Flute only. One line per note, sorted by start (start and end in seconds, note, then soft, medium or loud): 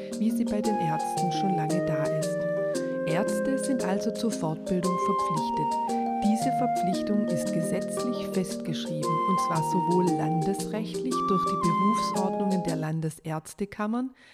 0.64 1.18 G#5 loud
1.16 1.71 G5 loud
1.70 2.24 D#5 loud
2.22 2.76 D5 loud
2.74 4.14 C5 medium
4.83 5.37 C6 loud
5.36 5.89 A#5 loud
5.88 6.41 G5 loud
6.40 6.94 F5 medium
6.93 8.33 D#5 medium
9.03 9.57 C6 loud
9.55 10.10 A#5 loud
10.08 10.60 G5 medium
11.12 11.63 D6 loud
11.61 12.16 C6 loud
12.14 12.67 G#5 medium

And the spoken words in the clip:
wie sie bei den Ärzten schon lange da ist. Ärzte sind also zur Fortbildung verpflichtet. Diese Verpflichtung ist gesetzlich festgeschrieben, und zwar sowohl landesrechtlich durch die Berufsordnungen der Landesärztekammern